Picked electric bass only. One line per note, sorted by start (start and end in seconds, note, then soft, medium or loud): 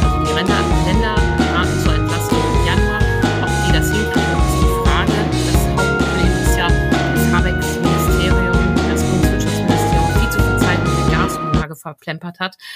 0.00 0.36 D#2 medium
0.48 0.67 D#2 medium
0.71 0.99 D#2 loud
1.18 1.36 D#2 loud
1.40 1.65 D#2 loud
1.63 1.82 F#1 medium
1.86 2.24 G#1 loud
2.32 2.51 G#1 loud
2.55 2.83 F#1 medium
3.01 3.20 G#1 loud
3.24 3.43 G#1 loud
3.48 3.70 C#2 medium
3.70 4.08 D#2 loud
4.17 4.36 D#2 loud
4.39 4.67 C#2 medium
4.86 5.04 D#2 medium
5.08 5.27 D#2 loud
5.32 5.55 B1 medium
5.55 5.92 C#2 loud
6.00 6.19 C#2 loud
6.23 6.52 B1 medium
6.70 6.89 C#2 medium
6.93 7.12 C#2 medium
7.16 7.72 D#2 medium
7.85 8.04 D#2 loud
8.08 8.36 D#2 medium
8.54 8.73 D#2 medium
8.78 9.02 D#2 loud
9.01 9.19 F#1 medium
9.23 9.61 G#1 loud
9.69 9.88 G#1 loud
9.93 10.21 F#1 medium
10.39 10.58 G#1 loud
10.62 10.81 G#1 loud
10.85 11.07 C#2 medium
11.08 11.24 D#2 loud
11.54 11.64 D#2 loud